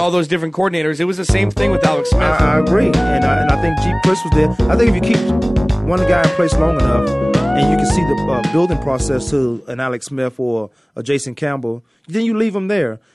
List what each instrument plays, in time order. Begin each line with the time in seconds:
1.29 analog synth bass G#1, kick, closed hi-hat
1.56 analog synth bass G#1, analog synth lead C#5, closed hi-hat
1.84 snare, clap, closed hi-hat
2.12 analog synth bass A#1, analog synth lead D#5, kick, closed hi-hat
2.39 analog synth bass B1, tine electric piano F#3 B3 D#4 A#4, kick, closed hi-hat
2.53 tine electric piano F#3 B3 D#4 A#4
2.67 analog synth bass B1, closed hi-hat
2.81 tine electric piano F#3 B3 D#4 A#4
2.94 analog synth bass A#1, analog synth lead F#5, snare, clap, closed hi-hat
3.22 analog synth bass G1, closed hi-hat
3.49 analog synth bass G#1, analog synth lead G#5, kick, closed hi-hat
3.77 analog synth bass G#1, closed hi-hat
3.92 analog synth lead A#5
4.04 snare, clap, closed hi-hat
4.32 analog synth bass B1, kick, closed hi-hat
4.59 analog synth bass C#2, tine electric piano G#3 B3 F#4 A#4, kick, closed hi-hat
4.74 tine electric piano G#3 B3 F#4 A#4
4.87 analog synth bass B1, kick, closed hi-hat
5.01 tine electric piano G#3 A#3 F#4 C#5
5.08 tine electric piano B3
5.14 snare, clap, closed hi-hat
5.29 analog synth bass D#2
5.42 analog synth bass F#1, closed hi-hat
5.56 analog synth bass G1, kick, closed hi-hat
5.69 analog synth bass G#1, kick, closed hi-hat
5.97 analog synth bass G#1, analog synth lead C#5, closed hi-hat
6.24 snare, clap, closed hi-hat
6.52 analog synth bass B1, analog synth lead D#5, kick, closed hi-hat
6.79 analog synth bass C#2, tine electric piano G#3 C#4 E4 B4, kick, closed hi-hat
6.94 tine electric piano G#3 C#4 E4 B4
7.07 analog synth bass C#2, analog synth lead C#5, closed hi-hat
7.21 tine electric piano G#3 C#4 E4 B4
7.35 analog synth bass B1, analog synth lead F#5, snare, clap, closed hi-hat
7.61 analog synth bass G#1, tine electric piano G#3 E4 F#4 A#4, closed hi-hat
7.90 analog synth bass G#1, analog synth lead A#5, kick, closed hi-hat
8.17 analog synth bass G#1, closed hi-hat
8.32 analog synth lead G#5
8.44 snare, clap, closed hi-hat
8.72 analog synth bass A#1, kick, closed hi-hat
8.99 analog synth bass G#1, tine electric piano G#3 E4 F#4 A#4, kick, closed hi-hat
9.14 tine electric piano G#3 E4 F#4 A#4
9.27 analog synth bass C#2, kick, closed hi-hat
9.41 tine electric piano G#3 E4 F#4 A#4
9.55 snare
9.69 analog synth bass A#1
9.82 analog synth bass F#1, snare
9.97 analog synth bass G1, snare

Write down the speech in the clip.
all those different coordinators. It was the same thing with Alex Smith. I, I agree, and I, and I think Geep Chryst was there. I think if you keep one guy in place long enough, and you can see the uh, building process to an Alex Smith or a Jason Campbell, then you leave them there.